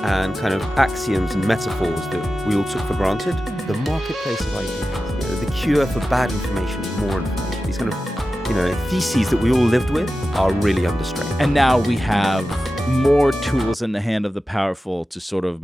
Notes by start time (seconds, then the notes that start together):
Already playing: F#4
0.07 D2 D3 D4 E4 F#4 C#5, kick, low conga, shaker
0.23 shaker
0.35 A4, high conga, shaker
0.50 shaker
0.61 F#4, kick, clap, low conga, shaker
0.76 kick, high conga, shaker
0.89 shaker
1.04 shaker
1.15 kick, low conga, shaker
1.30 cross-stick, mid tom, high conga, shaker
1.43 cross-stick, high conga, shaker
1.58 shaker
1.69 D3 D4 E4 F#4 D5, kick, clap, shaker
1.84 cross-stick, high conga, shaker
1.97 high conga, low conga, shaker
2.12 cross-stick, shaker
2.23 D3 D4 E4 F4 D5, kick, low conga, shaker
2.31 F#4
2.39 shaker
2.51 high conga, shaker
2.66 shaker
2.78 kick, clap, low conga, shaker
2.93 kick, high conga, shaker
3.05 shaker
3.20 snare, shaker
3.32 kick, reverse cymbal, low conga, shaker
3.46 cross-stick, mid tom, high conga, shaker
3.59 cross-stick, mid tom, high conga, shaker
3.74 cross-stick, shaker
3.86 G#4, kick, snare
4.14 C#5
4.39 F#1 F#3 A3 C#4 E4 G#4 A4 B4 G#5, kick, crash, low conga, shaker
4.55 shaker
4.66 F#3 C#4 E4 G#4 A4 B4 C#5, open hi-hat, high conga, shaker
4.81 F#1 F#3 C#4 E4 G#4 A4 B4 C#5, shaker
4.94 kick, clap, low conga, shaker
5.09 kick, high conga, shaker
5.21 A1 A4, open hi-hat, shaker
5.36 shaker
5.48 A1 F#4, kick, low conga, shaker
5.63 F#1, cross-stick, mid tom, high conga, shaker
5.75 E4, cross-stick, open hi-hat, high conga, shaker
5.90 F#1, shaker
6.02 A1 F#4, kick, clap, shaker
6.17 cross-stick, high conga, shaker
6.29 F#1 A4, open hi-hat, high conga, shaker
6.44 A1 B4, cross-stick, shaker
6.56 F#3 C#4 E4 G#4 A4 B4, kick, low conga, shaker
6.71 shaker
6.83 F#3 C#4 E4 G#4 A4 B4, open hi-hat, high conga, shaker
6.97 F#1 F#3 C#4 E4 G#4 A4 B4 C#5, shaker
7.10 kick, clap, low conga, shaker
7.25 kick, high conga, shaker
7.37 A1 E4 G#4 A4 B4, open hi-hat, shaker
7.52 snare, shaker
7.64 kick, low conga, shaker
7.79 cross-stick, mid tom, high conga, shaker
7.91 E4 G#4 A4 B4, cross-stick, open hi-hat, high conga, shaker
8.06 cross-stick, shaker
8.18 F#1 A4, kick, clap, shaker
8.33 cross-stick, high conga, shaker
8.45 F#1 E4 G#4 A4 B4 C#5, snare, open hi-hat, high conga, shaker
8.61 shaker
8.72 E2 E3 B3 D4 F#4 G#4 B4 D5, kick, low conga, shaker
8.87 shaker
8.99 E3 B3 D4 F#4 G#4 B4, open hi-hat, high conga, shaker
9.13 E2 E3 B3 D4 F#4 G#4 D5, shaker
9.26 kick, clap, low conga, shaker
9.41 kick, high conga, shaker
9.53 F#2 G#4, open hi-hat, shaker
9.68 shaker
9.80 E2, kick, low conga, shaker
9.95 D2, cross-stick, mid tom, high conga, shaker
10.08 F#4, cross-stick, open hi-hat, high conga, shaker
10.23 D2, shaker
10.35 E2 E4, kick, clap, shaker
10.49 cross-stick, high conga, shaker
10.62 D2 G#4, open hi-hat, high conga, shaker
10.77 E2 B4, cross-stick, shaker
10.88 E3 B3 D4 F#4 G#4 B4 D5, kick, low conga, shaker
11.04 shaker
11.15 E3 B3 D4 F#4 G#4, open hi-hat, high conga, shaker
11.30 E2 E3 B3 D4 F#4 G#4 D5, shaker
11.42 kick, clap, low conga, shaker
11.58 kick, high conga, shaker
11.70 F#2 F#4 G#4 D5, open hi-hat, shaker
11.85 snare, shaker
11.97 kick, low conga, shaker
12.11 cross-stick, mid tom, high conga, shaker
12.24 F#4 G#4 D5, cross-stick, mid tom, open hi-hat, high conga, shaker
12.39 cross-stick, shaker
12.51 E2 C#5, kick, clap, shaker
12.65 cross-stick, snare, high conga, shaker
12.78 E2 F#4 G#4 D5, snare, open hi-hat, high conga, shaker
12.93 shaker
13.04 B1 B2 B3 D4 A4 C#5, low conga, shaker
13.20 shaker
13.31 B2 B3 D4 A4 E5, open hi-hat, high conga, shaker
13.46 B1 B2 B3 C#4 D4 A4 C#5 D5, shaker
13.54 D4
13.59 clap, low conga, shaker